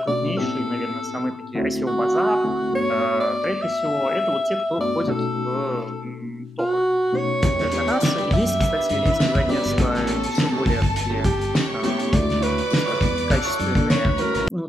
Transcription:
Already playing: B2 A3 B3 D4 E4
0.07 B2 A3 C#4 D4 F#4 D5
0.37 A2 B3 C4 E4 G4 A4
1.55 D3 A3 C4 E4 F#4
1.87 F#4
2.44 D3 A3 C4 E4 F#4
2.73 G2 A3 B3 D4 F#4 C#5
3.20 D5
3.63 E5
4.78 G2 A3 B3 D4 F#4 D5
5.07 B2 A3 C#4 D#4 F#4 A4
6.59 F#4
7.12 B2 A3 C#4 D#4 F#4
7.17 C#5
7.42 E2 B3 D4 E4 G4 G5, kick, closed hi-hat
7.59 snare, closed hi-hat, high conga
7.72 D4 G4 B4, closed hi-hat, muted conga
7.88 D5, closed hi-hat
8.01 D6, muted clean electric guitar stroke, snare, tambourine, muted conga, high conga
8.17 D4 G4 B4, closed hi-hat
8.31 F#2 E5, muted clean electric guitar stroke, kick, open hi-hat, muted conga, high conga, low conga
8.47 muted clean electric guitar stroke, closed hi-hat
8.60 B4 B5, muted clean electric guitar stroke, kick, closed hi-hat, muted conga
8.76 D4 G4 B4
8.89 G2, muted clean electric guitar stroke, closed hi-hat, muted conga, high conga
9.05 E3, muted clean electric guitar stroke, kick, closed hi-hat
9.19 muted clean electric guitar stroke, muted fingered electric bass stroke, snare, tambourine, muted conga
9.35 E2, muted clean electric guitar stroke, kick, closed hi-hat
9.47 B3 D4 F#4 G4 B4 D5, open hi-hat, high conga, low conga
9.63 G1 D4 G4 B4, snare, closed hi-hat
9.76 A1 B3 C#4 E4 G4 A4 A5, kick, closed hi-hat
9.95 snare, closed hi-hat, high conga
10.06 C#4 G4 A4, closed hi-hat, muted conga
10.23 closed hi-hat
10.35 muted clean electric guitar stroke, snare, tambourine, high conga
10.51 C#4 G4 A4
10.65 G1, muted clean electric guitar stroke, kick, open hi-hat, high conga, low conga
10.81 muted clean electric guitar stroke, kick, closed hi-hat
10.94 muted clean electric guitar stroke, closed hi-hat, muted conga
11.10 C#4 G4 A4
11.23 G4, muted clean electric guitar stroke, kick, closed hi-hat, muted conga, high conga
11.39 muted clean electric guitar stroke, closed hi-hat
11.53 C#5 C#6, muted clean electric guitar stroke, snare, tambourine
11.69 muted clean electric guitar stroke
11.82 B3 C#4 E4 G4 A4, closed hi-hat, muted conga, high conga, low conga
11.98 C#4 G4 A4, closed hi-hat
12.12 D2 C#3 A3 E4 F#4 D5 D6, kick, closed hi-hat
12.29 snare, closed hi-hat, high conga
12.41 E4 F#4 B4 C#5, closed hi-hat
12.58 closed hi-hat
12.70 muted clean electric guitar stroke, snare, tambourine, muted conga, high conga
12.86 E4 F#4 C#5, closed hi-hat
13.00 E2, muted clean electric guitar stroke, kick, closed hi-hat, muted conga, high conga, low conga
13.16 muted clean electric guitar stroke, closed hi-hat
13.30 A4 F#6, muted clean electric guitar stroke, kick, closed hi-hat
13.45 E4 F#4 C#5, closed hi-hat
13.59 F#2, muted clean electric guitar stroke, closed hi-hat, muted conga, high conga
13.75 D3, muted clean electric guitar stroke, kick, closed hi-hat
13.88 B4 C#5 B5, muted clean electric guitar stroke, muted fingered electric bass stroke, snare, tambourine
14.05 D2, muted clean electric guitar stroke, kick
14.18 A3 C#4 E4 F#4 A#4 C#5, closed hi-hat, high conga, low conga
14.34 A1 E4 F#4 C#5, snare, closed hi-hat

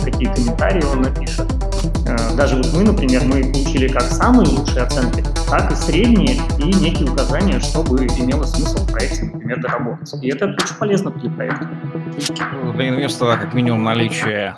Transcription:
0.02 E1 D3, closed hi-hat, mid tom
0.13 E3, kick, closed hi-hat
0.25 G3, closed hi-hat, mid tom
0.36 E1 D3, open hi-hat
0.47 E1 E3, closed hi-hat, mid tom
0.59 G3, kick, closed hi-hat
0.70 D3, closed hi-hat, mid tom
0.81 E1 E3, kick, open hi-hat
0.93 E1 G3, closed hi-hat, mid tom
1.04 D3, kick, closed hi-hat
1.16 E3, closed hi-hat, mid tom
1.27 E1 E3, open hi-hat
1.38 E1 E4, closed hi-hat, mid tom
1.50 C4, kick, closed hi-hat
1.61 G3, closed hi-hat, mid tom
1.72 E1 G3, open hi-hat
1.84 E1 E3, closed hi-hat, mid tom
1.95 E3, kick, closed hi-hat, tambourine
2.06 E3, closed hi-hat, mid tom, tambourine
2.18 E1 D3, open hi-hat, tambourine
2.29 E1 E3, closed hi-hat, mid tom, tambourine
2.40 E3, kick, closed hi-hat, tambourine
2.52 D3, closed hi-hat, mid tom, tambourine
2.63 E1 E3, open hi-hat, tambourine
2.75 E1 E3, closed hi-hat, mid tom, tambourine
2.86 D3, kick, closed hi-hat, tambourine
2.97 E3, closed hi-hat, mid tom, tambourine
3.09 E1 E3, open hi-hat, tambourine
3.20 E1 D3, closed hi-hat, mid tom, tambourine
3.31 E3, kick, closed hi-hat, tambourine
3.43 E3, closed hi-hat, mid tom, tambourine
3.54 E1 D3, open hi-hat, tambourine
3.66 E1 E3, closed hi-hat, mid tom, tambourine
3.77 E3, kick, closed hi-hat, tambourine
3.88 D3, closed hi-hat, mid tom, tambourine
4.00 E1 E3, open hi-hat, tambourine
4.11 E1 E3, closed hi-hat, mid tom, tambourine
4.22 D3, kick, closed hi-hat, tambourine
4.34 E3, closed hi-hat, mid tom, tambourine
4.45 E1 E3, kick, open hi-hat, tambourine
4.56 E1 D3, closed hi-hat, mid tom, tambourine
4.68 E3, kick, closed hi-hat, tambourine
4.79 E3, closed hi-hat, mid tom, tambourine
4.90 E1 D3, open hi-hat, tambourine
5.02 E1 E3, closed hi-hat, mid tom, tambourine
5.13 E3, kick, closed hi-hat, tambourine
5.25 D3, closed hi-hat, mid tom, tambourine
5.36 E1 E3, open hi-hat, tambourine
5.47 E1 E3, closed hi-hat, mid tom, tambourine
5.59 D3, kick, closed hi-hat, tambourine
5.70 E3, closed hi-hat, mid tom, tambourine
5.81 E1 E3, open hi-hat, tambourine
5.93 E1 D3, closed hi-hat, mid tom, tambourine
6.04 E3, kick, closed hi-hat, tambourine
6.16 E3, closed hi-hat, mid tom, tambourine
6.27 E1 D3, open hi-hat, tambourine
6.38 E1 E3, closed hi-hat, mid tom, tambourine
6.50 E3, kick, closed hi-hat, tambourine
6.61 D3, closed hi-hat, mid tom, tambourine
6.72 E1 E3, open hi-hat, tambourine
6.84 E1 E3, closed hi-hat, mid tom, tambourine
6.95 D3, kick, closed hi-hat, tambourine
7.07 E3, closed hi-hat, mid tom, tambourine
7.18 E1 E3, open hi-hat, tambourine
7.29 E1 D3, closed hi-hat, mid tom, tambourine
7.40 E3, kick, closed hi-hat, tambourine
7.52 E3, closed hi-hat, mid tom, tambourine
7.63 E1 D3, open hi-hat, tambourine
7.75 E1 E3, closed hi-hat, mid tom, tambourine
7.86 E3, kick, closed hi-hat, tambourine
7.97 D3, closed hi-hat, mid tom, tambourine
8.08 E1 E3, kick, open hi-hat, tambourine
8.20 E1 E3, closed hi-hat, mid tom, tambourine
8.31 D3, kick, closed hi-hat, tambourine
8.43 E3, closed hi-hat, mid tom, tambourine
8.54 E1 E3, open hi-hat, tambourine
8.65 E1 E4, closed hi-hat, mid tom, tambourine
8.77 G3, kick, closed hi-hat, tambourine
8.88 E4, closed hi-hat, mid tom, tambourine
8.99 E1 G3, open hi-hat, tambourine
9.11 E1 E3, closed hi-hat, mid tom, tambourine
9.22 E3 B3
9.34 E3
9.45 D3
9.56 E3
9.68 E3, clap
9.79 D3
9.90 E3
10.02 E3
10.13 D3
10.25 E3
10.36 E3
10.47 D3
10.59 E3, clap
10.70 E3
10.81 D3
10.93 E3
11.04 E3
11.16 D3
11.27 E3
11.38 E3
11.50 D3, clap
11.61 E3
11.72 E3
11.84 D3
11.95 E3
12.06 E3
12.18 D3
12.29 E3
12.40 E3, clap
12.52 D3
12.63 E3
12.75 E3
12.86 D3
12.97 E3
13.09 E3
13.20 D3
13.31 E3, clap
13.43 E3
13.54 D3
13.66 E3
13.77 E3
13.88 D3
13.99 E3
14.11 E3
14.22 D3, clap

